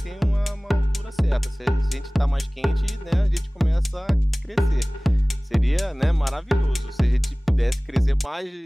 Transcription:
0.22 kick loud
0.46 closed hi-hat medium
0.71 kick loud
0.71 cross-stick medium
0.95 closed hi-hat medium
1.19 kick loud
1.32 cross-stick soft
1.43 closed hi-hat medium
1.67 kick loud
1.67 cross-stick medium
1.92 closed hi-hat medium
2.16 kick loud
2.40 closed hi-hat medium
2.64 kick loud
2.64 cross-stick medium
2.88 closed hi-hat medium
3.12 kick loud
3.37 closed hi-hat medium
3.61 kick loud
3.85 closed hi-hat medium
4.09 kick loud
4.33 closed hi-hat medium
4.58 kick loud
4.58 cross-stick loud
4.82 closed hi-hat medium
5.06 kick loud
5.30 closed hi-hat medium
5.54 kick loud
5.79 closed hi-hat medium
6.03 kick loud
6.27 closed hi-hat medium
6.51 kick loud
6.51 cross-stick medium
6.75 closed hi-hat medium
7.00 kick loud
7.24 closed hi-hat medium
7.48 kick loud
7.72 closed hi-hat medium
7.96 kick loud
8.21 closed hi-hat medium

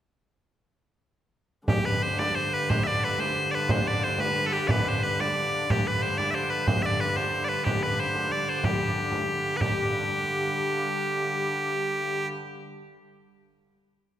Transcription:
1.68 5.69 G2 medium
1.68 5.69 D3 medium
1.68 1.85 G4 medium
1.68 frame drum medium
1.85 2.03 B4 medium
1.85 frame drum soft
2.03 2.19 C5 medium
2.19 2.35 D5 medium
2.19 frame drum medium
2.35 2.54 C5 medium
2.35 frame drum soft
2.54 2.70 B4 medium
2.70 2.84 C5 medium
2.70 frame drum medium
2.84 3.04 D5 medium
2.84 2.87 E5 medium
2.84 frame drum soft
3.04 3.20 B4 medium
3.19 3.51 C5 medium
3.19 frame drum medium
3.36 frame drum soft
3.51 3.71 B4 medium
3.51 3.55 D5 medium
3.69 3.87 C5 medium
3.69 frame drum medium
3.86 4.04 D5 medium
3.86 frame drum soft
4.04 4.20 C5 medium
4.19 4.46 B4 medium
4.19 frame drum medium
4.36 frame drum soft
4.46 4.53 A4 medium
4.53 4.68 G4 medium
4.68 4.89 B4 medium
4.68 4.71 D5 medium
4.68 frame drum medium
4.89 5.03 C5 medium
5.03 5.20 B4 medium
5.03 frame drum soft
5.20 5.71 D5 medium
5.20 frame drum medium
5.69 9.61 G2 medium
5.69 9.61 D3 medium
5.69 5.87 G4 medium
5.69 frame drum medium
5.87 6.03 B4 medium
5.87 frame drum soft
6.03 6.18 C5 medium
6.18 6.31 D5 medium
6.18 frame drum medium
6.31 6.50 C5 medium
6.31 6.35 E5 medium
6.35 frame drum soft
6.50 6.68 B4 medium
6.67 6.82 C5 medium
6.67 frame drum medium
6.82 7.00 D5 medium
6.82 6.86 E5 medium
6.82 frame drum soft
7.00 7.17 B4 medium
7.17 7.44 C5 medium
7.17 frame drum soft
7.34 frame drum soft
7.44 7.49 D5 medium
7.49 7.64 B4 medium
7.64 7.83 G4 medium
7.64 frame drum medium
7.83 8.00 B4 medium
7.83 frame drum soft
8.00 8.32 C5 medium
8.15 frame drum soft
8.31 8.49 D5 medium
8.31 frame drum soft
8.49 8.65 C5 medium
8.64 9.57 G4 medium
8.64 frame drum medium
8.81 frame drum soft
9.12 frame drum soft
9.57 12.30 D3 medium
9.57 9.61 B4 medium
9.61 12.30 G2 medium
9.61 12.28 G4 medium
9.61 frame drum medium

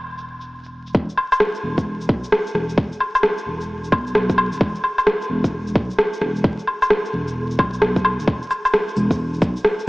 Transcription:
0.00 0.93 E1 medium
0.18 shaker soft
0.41 shaker medium
0.64 shaker soft
0.86 shaker medium
0.95 1.08 E1 loud
0.95 kick loud
1.09 shaker soft
1.18 low woodblock soft
1.32 low woodblock medium
1.32 shaker medium
1.40 cross-stick loud
1.55 shaker soft
1.63 2.10 E1 medium
1.78 kick medium
1.78 shaker medium
2.01 shaker soft
2.09 2.22 B1 medium
2.09 kick loud
2.24 shaker medium
2.32 cross-stick loud
2.47 shaker soft
2.55 2.76 E1 medium
2.55 cross-stick medium
2.69 shaker medium
2.78 2.91 E1 loud
2.78 kick loud
2.92 shaker soft
3.00 low woodblock soft
3.15 low woodblock medium
3.15 shaker medium
3.23 cross-stick loud
3.38 shaker soft
3.46 3.94 E1 medium
3.61 shaker medium
3.84 shaker soft
3.92 4.51 B1 medium
3.92 kick loud
3.92 low woodblock medium
4.07 shaker medium
4.15 cross-stick loud
4.30 kick medium
4.30 shaker soft
4.38 low woodblock medium
4.52 4.60 D1 medium
4.52 shaker medium
4.61 4.74 E1 loud
4.61 kick loud
4.75 shaker soft
4.84 low woodblock soft
4.98 low woodblock soft
4.98 shaker medium
5.07 cross-stick loud
5.21 shaker soft
5.30 5.77 E1 loud
5.44 kick medium
5.44 shaker medium
5.67 shaker soft
5.75 5.89 B1 medium
5.75 kick loud
5.90 shaker medium
5.99 cross-stick loud
6.13 shaker soft
6.21 6.43 E1 medium
6.21 cross-stick medium
6.36 shaker medium
6.44 6.58 E1 medium
6.44 kick loud
6.59 shaker soft
6.67 low woodblock soft
6.82 low woodblock medium
6.82 shaker medium
6.90 cross-stick loud
7.05 shaker soft
7.13 7.60 E1 medium
7.28 shaker medium
7.51 shaker soft
7.59 8.17 B1 medium
7.59 kick loud
7.59 low woodblock medium
7.74 shaker medium
7.82 cross-stick loud
7.96 kick medium
7.96 shaker soft
8.05 low woodblock medium
8.19 8.27 D1 medium
8.19 shaker medium
8.28 8.41 E1 loud
8.28 kick loud
8.43 shaker soft
8.51 cabasa medium
8.51 low woodblock soft
8.65 low woodblock soft
8.65 shaker medium
8.74 cross-stick loud
8.88 shaker soft
8.96 9.43 E1 loud
8.96 cabasa medium
9.11 kick medium
9.11 shaker medium
9.34 shaker soft
9.42 9.55 B1 medium
9.42 kick loud
9.42 cabasa medium
9.56 shaker medium
9.65 cross-stick loud
9.79 shaker soft

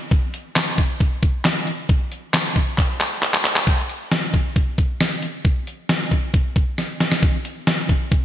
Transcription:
0.11 kick loud
0.11 closed hi-hat medium
0.34 closed hi-hat medium
0.56 snare loud
0.56 clap medium
0.56 closed hi-hat medium
0.78 kick medium
0.78 closed hi-hat medium
1.00 kick loud
1.00 closed hi-hat medium
1.23 kick loud
1.23 closed hi-hat medium
1.45 snare loud
1.45 clap medium
1.45 closed hi-hat medium
1.67 closed hi-hat medium
1.89 kick loud
1.89 closed hi-hat medium
2.12 closed hi-hat medium
2.34 snare loud
2.34 clap loud
2.34 closed hi-hat medium
2.56 kick medium
2.56 closed hi-hat medium
2.78 kick loud
2.78 clap medium
2.78 closed hi-hat medium
3.00 clap medium
3.00 closed hi-hat medium
3.23 clap medium
3.23 closed hi-hat medium
3.34 clap medium
3.45 clap loud
3.45 open hi-hat medium
3.56 clap loud
3.67 kick loud
3.67 closed hi-hat medium
3.89 closed hi-hat medium
4.12 snare loud
4.12 closed hi-hat medium
4.34 kick medium
4.34 closed hi-hat medium
4.56 kick medium
4.56 closed hi-hat medium
4.78 kick medium
4.78 closed hi-hat medium
5.01 snare loud
5.01 closed hi-hat medium
5.22 closed hi-hat medium
5.45 kick loud
5.45 closed hi-hat medium
5.67 closed hi-hat medium
5.89 snare loud
5.89 closed hi-hat medium
6.11 kick medium
6.11 closed hi-hat medium
6.34 kick loud
6.34 closed hi-hat medium
6.56 kick loud
6.56 closed hi-hat medium
6.78 snare medium
6.78 closed hi-hat medium
7.00 snare medium
7.00 closed hi-hat medium
7.12 snare medium
7.23 kick loud
7.23 closed hi-hat medium
7.45 closed hi-hat medium
7.67 snare loud
7.67 closed hi-hat medium
7.89 kick medium
7.89 closed hi-hat medium
8.12 kick medium
8.12 closed hi-hat medium

